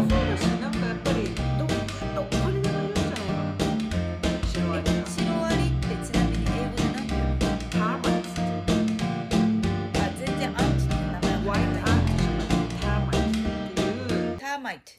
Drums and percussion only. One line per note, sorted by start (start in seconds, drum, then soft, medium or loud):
0.10 kick medium
0.10 crash medium
0.41 snare medium
0.41 hi-hat pedal medium
0.41 ride medium
0.73 ride medium
1.05 snare medium
1.05 hi-hat pedal medium
1.05 ride medium
1.26 ride soft
1.36 ride medium
1.69 snare medium
1.69 hi-hat pedal medium
1.69 ride medium
1.88 ride medium
2.32 snare medium
2.32 hi-hat pedal medium
2.32 ride medium
2.64 ride medium
2.96 snare medium
2.96 hi-hat pedal medium
2.96 ride medium
3.16 ride medium
3.59 snare medium
3.59 hi-hat pedal medium
3.59 ride medium
3.80 ride soft
3.91 ride medium
4.23 snare medium
4.23 hi-hat pedal soft
4.23 ride medium
4.43 kick medium
4.43 ride soft
4.54 ride medium
4.86 snare medium
4.86 hi-hat pedal medium
4.86 ride medium
5.06 ride soft
5.18 ride medium
5.50 snare medium
5.50 hi-hat pedal soft
5.50 ride medium
5.82 ride medium
6.14 snare medium
6.14 hi-hat pedal soft
6.14 ride medium
6.34 ride medium
6.46 ride medium
6.77 snare medium
6.77 hi-hat pedal medium
6.77 ride medium
6.98 ride soft
7.09 ride medium
7.41 snare medium
7.41 hi-hat pedal medium
7.41 ride medium
7.60 ride soft
7.72 ride medium
8.04 snare medium
8.04 hi-hat pedal medium
8.04 ride medium
8.24 ride soft
8.36 ride medium
8.68 snare medium
8.68 hi-hat pedal medium
8.68 ride medium
8.88 ride medium
8.99 ride medium
9.31 snare medium
9.31 hi-hat pedal medium
9.31 ride medium
9.63 ride medium
9.94 snare medium
9.94 hi-hat pedal medium
9.94 ride medium
10.27 ride medium
10.59 snare medium
10.59 hi-hat pedal medium
10.59 ride medium
10.91 ride medium
11.23 snare medium
11.23 hi-hat pedal medium
11.23 ride medium
11.54 ride medium
11.86 snare medium
11.86 hi-hat pedal medium
11.86 ride medium
12.07 ride medium
12.18 ride medium
12.39 snare soft
12.50 snare medium
12.50 hi-hat pedal medium
12.50 ride medium
12.70 ride soft
12.82 ride medium
13.13 snare medium
13.13 hi-hat pedal medium
13.13 ride medium
13.33 ride medium
13.77 snare medium
13.77 hi-hat pedal medium
13.77 ride medium
14.09 ride medium